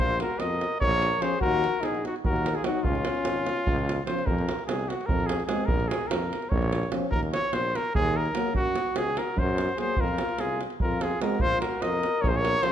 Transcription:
0.00 A#1 F4 C5
0.10 davul high
0.18 F#4 A#4, davul high
0.30 davul high
0.38 F2 A#4 D#5, davul high
0.51 davul high
0.61 davul high
0.72 davul high
0.80 A#1 A#4 C#5, davul low
1.02 davul high
1.13 davul high
1.19 F3 C#4 G#4 C5, davul high
1.40 D#2 F#4 A#4, davul low
1.52 davul high
1.64 davul high
1.74 davul high
1.81 A#1 D#4 G#4, davul high
1.95 davul high
2.05 D#4 F#4, davul high
2.16 davul high
2.25 D#2 F#4 A#4, davul low
2.36 davul high
2.46 davul high
2.55 F4 G#4, davul high
2.62 F#3 D#4 F#4, davul high
2.66 D#4
2.83 C#2 C#4 F4, davul low
2.95 davul high
3.05 davul high
3.15 davul high
3.25 G#1, davul high
3.47 davul high
3.57 davul high
3.66 C#2, davul low
3.79 davul high
3.89 davul high
4.06 F3 C#4 C5, davul high
4.19 davul high
4.26 F2 A#4, davul low
4.39 davul high
4.49 davul high
4.59 davul high
4.66 C2 G#4, davul high
4.79 davul high
4.88 F#4, davul high
5.01 davul high
5.06 F2 A#4, davul low
5.20 davul high
5.26 G#4, davul high
5.40 davul high
5.46 G#3 C4 G#4, davul high
5.66 A#1 A#4, davul low
5.80 davul high
5.88 G#4, davul high
6.01 davul high
6.07 F2 A#4, davul high
6.22 davul high
6.33 davul high
6.42 davul high
6.49 A#1 C#5, davul low
6.62 davul high
6.73 davul high
6.83 davul high
6.91 F3 C#4, davul high
7.10 D#2 A#4, davul low
7.23 davul high
7.33 C#5, davul high
7.44 davul high
7.52 A#1 C5, davul high
7.65 davul high
7.75 A#4, davul high
7.85 davul high
7.95 D#2 G#4, davul low
8.06 davul high
8.17 A#4
8.26 davul high
8.34 F#3 A#3, davul high
8.53 F#2 F#4, davul low
8.65 davul high
8.76 davul high
8.86 davul high
8.95 C#2 G#4, davul high
9.07 davul high
9.17 F#4 A#4, davul high
9.27 davul high
9.37 F#2 F#4 C5, davul low
9.49 davul high
9.58 davul high
9.69 davul high
9.76 F#3 A#3 G#4, davul high
9.80 C5
9.97 F2 F4 A#4, davul low
10.08 davul high
10.18 davul high
10.29 davul high
10.38 C2 F4 G#4, davul high
10.49 davul high
10.61 davul high
10.70 davul high
10.80 F2 F4 A#4, davul low
10.91 davul high
11.01 F4 G#4, davul high
11.11 davul high
11.20 G#3 C4 F#4 A#4, davul high
11.40 A#1 F4 C5, davul low
11.50 davul high
11.61 F#4 A#4, davul high
11.72 davul high
11.81 F2 A#4 D#5, davul high
11.93 davul high
12.03 davul high
12.21 A#1 A#4 C#5, davul low
12.28 G#4 C5
12.34 C#5, davul high
12.41 A#4
12.45 davul high
12.53 davul high
12.62 F3 C#4 G#4 C5, davul high

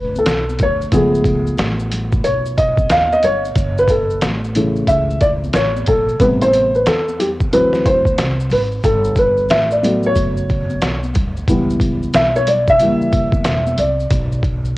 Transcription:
Already playing: D2 B4
0.16 A4, high conga, maracas
0.26 B1, snare, closed hi-hat, maracas
0.49 high conga, maracas
0.59 D2 C#5, kick, closed hi-hat, low conga, maracas
0.82 maracas
0.92 C#2 F3 A3 B3 G#4, kick, closed hi-hat, maracas
1.15 maracas
1.24 kick, closed hi-hat, maracas
1.47 maracas
1.57 A1, snare, closed hi-hat, high conga, low conga, maracas
1.79 maracas
1.91 closed hi-hat, low conga, maracas
2.12 kick, maracas
2.24 B1 C#5, closed hi-hat, maracas
2.46 maracas
2.57 D#5, kick, closed hi-hat, maracas
2.77 kick, high conga, maracas
2.89 D#2 F5, snare, closed hi-hat, maracas
3.12 D#5, high conga, maracas
3.23 G1 C#5, closed hi-hat, low conga, maracas
3.45 maracas
3.55 F#1, kick, closed hi-hat, maracas
3.78 B4, maracas
3.88 A4, kick, closed hi-hat, maracas
4.10 maracas
4.22 A1, snare, closed hi-hat, high conga, low conga, maracas
4.44 maracas
4.55 C#3 E3 A3, closed hi-hat, low conga, maracas
4.76 maracas
4.87 C#2 E5, kick, closed hi-hat, maracas
5.10 maracas
5.21 D5, kick, closed hi-hat, maracas
5.44 high conga, maracas
5.53 A1 C#5, snare, closed hi-hat, maracas
5.76 high conga, maracas
5.86 A#1 A4, kick, closed hi-hat, low conga, maracas
6.09 maracas
6.20 A1 C3 G3 B3 B4, kick, closed hi-hat, maracas
6.41 C5, closed hi-hat, maracas
6.53 closed hi-hat, maracas
6.75 B4, maracas
6.86 E2 A4, snare, closed hi-hat, maracas
7.09 high conga, maracas
7.20 G4, closed hi-hat, high conga, low conga, maracas
7.40 kick, maracas
7.53 D2 E3 F#3 C4 B4, closed hi-hat, maracas
7.73 snare, maracas
7.86 C5, kick, closed hi-hat, maracas
8.05 kick, high conga, maracas
8.18 C2, snare, closed hi-hat, maracas
8.40 maracas
8.50 G#1 B4, open hi-hat, low conga, maracas
8.72 maracas
8.84 G1 A4, kick, closed hi-hat, maracas
9.05 maracas
9.16 B4, kick, closed hi-hat, maracas
9.37 maracas
9.49 A1 E5, snare, closed hi-hat, high conga, low conga, maracas
9.71 D5, maracas
9.83 F#3 A3 B3, closed hi-hat, low conga, maracas
10.03 C#5, maracas
10.15 F#1, kick, closed hi-hat, maracas
10.37 maracas
10.49 kick, closed hi-hat, maracas
10.70 high conga, maracas
10.81 B1, snare, closed hi-hat, maracas
11.03 high conga, maracas
11.14 D2, kick, closed hi-hat, low conga, maracas
11.37 maracas
11.48 C#2 E3 G3 B3, kick, closed hi-hat, maracas
11.70 maracas
11.80 kick, closed hi-hat, maracas
12.03 maracas
12.13 B1 E5, snare, closed hi-hat, high conga, low conga, maracas
12.36 C#5, maracas
12.47 D5, closed hi-hat, low conga, maracas
12.68 E5, kick, maracas
12.79 F#1 E3 G3 A#3, closed hi-hat, maracas
13.02 maracas
13.13 kick, closed hi-hat, maracas
13.32 kick, high conga, maracas
13.45 E1, snare, closed hi-hat, maracas
13.67 high conga, maracas
13.77 C2 D5, closed hi-hat, low conga, maracas
14.00 maracas
14.10 B1, kick, closed hi-hat, maracas
14.32 maracas
14.43 kick, closed hi-hat, maracas
14.65 maracas

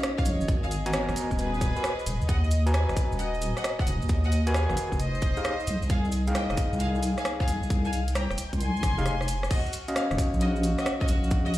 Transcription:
Already playing: C#4 D#4 F#4 D#5
0.03 cross-stick, closed hi-hat, cabasa
0.18 C#5 F5, kick, cabasa
0.25 A#1, open hi-hat, cabasa
0.41 G#1, cabasa
0.48 kick, closed hi-hat, cabasa
0.64 G#4 F5, cabasa
0.71 open hi-hat, cabasa
0.86 B3 F#4 G#5 A#5, closed hi-hat, cabasa
0.93 A#4 C#5, cross-stick, closed hi-hat, cabasa
1.09 G#1, cross-stick, cabasa
1.16 open hi-hat, cabasa
1.31 D#1, kick, cabasa
1.39 G#4 B4, closed hi-hat, cabasa
1.54 cabasa
1.61 kick, cross-stick, open hi-hat, cabasa
1.76 F#4 A#4 B4 G#5, cabasa
1.84 cross-stick, closed hi-hat, cabasa
1.99 cabasa
2.06 D#1, open hi-hat, cabasa
2.21 D#2, cabasa
2.29 D#5 F#5, kick, closed hi-hat, cabasa
2.44 cabasa
2.51 open hi-hat, cabasa
2.66 F#4 B4 G#5 A#5, closed hi-hat, cabasa
2.74 B4 G#5, cross-stick, closed hi-hat, cabasa
2.89 G#1, cross-stick, cabasa
2.96 kick, open hi-hat, cabasa
3.12 D#1, cabasa
3.19 D#5 F#5, closed hi-hat, cabasa
3.34 cabasa
3.42 open hi-hat, cabasa
3.57 D#5 F#5, cross-stick, cabasa
3.64 cross-stick, closed hi-hat, cabasa
3.79 D#5 F#5, kick, cabasa
3.87 D#1, open hi-hat, cabasa
4.02 D#2, cabasa
4.09 kick, closed hi-hat, cabasa
4.24 D#5 F#5, cabasa
4.32 open hi-hat, cabasa
4.47 F#4 A#4 B4 G#5, closed hi-hat, cabasa
4.54 G#4 F5, cross-stick, closed hi-hat, cabasa
4.69 G#1, cross-stick, cabasa
4.77 open hi-hat, cabasa
4.92 F1, kick, cabasa
5.00 C5 D#5, closed hi-hat, cabasa
5.15 cabasa
5.22 kick, open hi-hat, cabasa
5.37 D#4 G4 G#4 F5, cabasa
5.45 cross-stick, closed hi-hat, cabasa
5.60 cabasa
5.67 C2, open hi-hat, cabasa
5.82 C2, cabasa
5.90 G#4 F5, kick, closed hi-hat, cabasa
6.05 cabasa
6.12 open hi-hat, cabasa
6.27 D#4 G#4 F5 G5, closed hi-hat, cabasa
6.35 D#5 G5, cross-stick, closed hi-hat, cabasa
6.50 F1, cross-stick, cabasa
6.57 kick, open hi-hat, cabasa
6.73 C2, cabasa
6.80 G#4 F5, closed hi-hat, cabasa
6.95 cabasa
7.03 open hi-hat, cabasa
7.18 G#4 F5, cross-stick, cabasa
7.25 cross-stick, closed hi-hat, cabasa
7.40 G#4 F5, kick, cabasa
7.48 C2, open hi-hat, cabasa
7.63 C2, cabasa
7.70 kick, closed hi-hat, cabasa
7.85 F5 G#5, cabasa
7.93 open hi-hat, cabasa
8.08 closed hi-hat, cabasa
8.15 G5 A#5, cross-stick, closed hi-hat, cabasa
8.30 F1, cross-stick, cabasa
8.38 open hi-hat, cabasa
8.53 C2, kick, closed hi-hat, cabasa
8.60 G#5 C6, closed hi-hat, cabasa
8.77 cabasa
8.83 G#1, kick, cross-stick, open hi-hat, cabasa
8.98 F1 D#4 G4 G#4 F5, cabasa
9.06 cross-stick, closed hi-hat, cabasa
9.21 cross-stick, cabasa
9.28 open hi-hat, cabasa
9.43 cross-stick, cabasa
9.51 F#4 D#5 F6, kick, closed hi-hat, crash, cabasa
9.66 cabasa
9.73 open hi-hat, cabasa
9.88 C#4 F#4 D#5 F5, closed hi-hat, cabasa
9.96 C#5 F5, cross-stick, closed hi-hat, cabasa
10.11 D#1, cross-stick, cabasa
10.18 kick, open hi-hat, cabasa
10.34 A#1, cabasa
10.41 F#4 D#5, closed hi-hat, cabasa
10.56 cabasa
10.63 open hi-hat, cabasa
10.78 F#4 D#5, cross-stick, cabasa
10.86 cross-stick, closed hi-hat, cabasa
11.01 F#4 D#5, kick, cabasa
11.08 A#1, open hi-hat, cabasa
11.24 A#1, cabasa
11.31 kick, closed hi-hat, cabasa
11.46 F#4 D#5, cabasa
11.54 open hi-hat

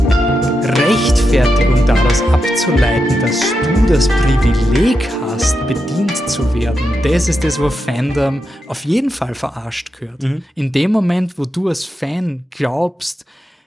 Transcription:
Already playing: G3 A#3 D4 D#4 G4 A4 F5
0.05 G1 A#3 D4 F4 A5, kick, shaker
0.10 F4 A4 F5
0.28 low conga
0.42 high bongo, high conga, low conga, shaker
0.62 shaker
0.75 D5, finger snap, high bongo, shaker
0.95 low conga
1.05 G1 A#3 D4, kick
1.09 F4 A#4, shaker
1.29 high bongo, shaker
1.43 D5, shaker
1.61 high bongo, high conga, claves
1.76 shaker
1.95 C5, high conga, claves, shaker
2.10 finger snap, high bongo, shaker
2.27 D2
2.42 A#4, high bongo, shaker
2.62 shaker
2.72 G1 A#3 D4, kick
2.76 F4 A4, shaker
2.96 high bongo, low conga
3.09 high conga, low conga, shaker
3.27 high bongo, claves, shaker
3.41 A4, finger snap, shaker
3.62 low conga
3.74 G1 A#3 D4 F4 A4, kick, high bongo, shaker
3.95 shaker
4.09 G4, high bongo, shaker
4.29 finger snap
4.41 A#3 D4 F4 A#4, kick, high conga, claves, shaker
4.62 high bongo, shaker
4.75 finger snap, shaker
4.94 kick, high bongo
5.08 A#3 D4 F4 A4, shaker
5.28 shaker
5.39 C2 C3 D#3 G3 A#3 C4 C5 D#5, kick, high bongo, shaker
5.43 D#4 G4
5.61 low conga
5.75 high bongo, high conga, low conga, shaker
5.95 shaker
6.09 D5, finger snap, shaker
6.27 high bongo, low conga
6.39 C2 A#3 D4, kick, shaker
6.43 D#4 A4
6.61 high bongo, shaker
6.75 D5, shaker
6.93 high conga, claves
7.09 high bongo, shaker
7.27 C5, high conga, claves, shaker
7.42 C5, finger snap, high bongo, shaker
7.61 G1
7.77 shaker
7.95 high bongo, shaker
8.06 C2 A#3 D4 G4, kick
8.10 D#4 G4, shaker
8.28 high bongo, low conga
8.42 high conga, low conga, shaker
8.62 claves, shaker
8.76 finger snap, high bongo, shaker
8.96 low conga
9.07 C2 A#3 D4 D#4 G4, kick, high bongo, shaker
9.28 shaker
9.42 shaker
9.61 finger snap, high bongo
9.75 A#3 D4 D#4 A4, kick, high conga, claves, shaker
9.95 high bongo, shaker
10.10 finger snap, shaker
10.28 kick
10.41 D#2 A#3 D4 D#4 G4, high bongo, shaker
10.61 C2, shaker

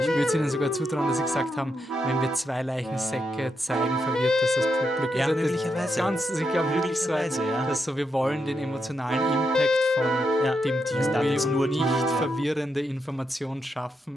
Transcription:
0.07 A2 B4
0.29 A4
0.51 G4
0.75 F#4
0.98 B3 E4 G4
1.89 B3 E4 G4
2.80 A2
3.69 C4 E4 A4
4.14 C5
4.59 C4 E4 A4
4.84 B4
5.30 A4
5.51 A2
5.75 C5
5.79 D#5
5.88 C5
5.99 B4
6.40 C4 E4 A4
7.30 C4 E4 A4
8.20 A2
9.09 C4 E4 A4
9.54 C5
9.99 C4 E4 A4 B4
10.24 A4
10.68 C5
10.84 C5
10.89 A2 B4
11.14 A4
11.36 G4
11.59 F#4
11.78 B3 E4 G4

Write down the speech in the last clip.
ich würde es ihnen sogar zutrauen, dass sie gesagt haben, wenn wir zwei Leichensäcke zeigen, verwirrt das das Publikum. Ja, Also möglicherweise. Ganz, also ich glaube wirklich so, ein, Möglicherweise, ja. dass so, wir wollen den emotionalen Impact von Ja. dem Dewey und nur nicht Dewey, ja. verwirrende Information schaffen.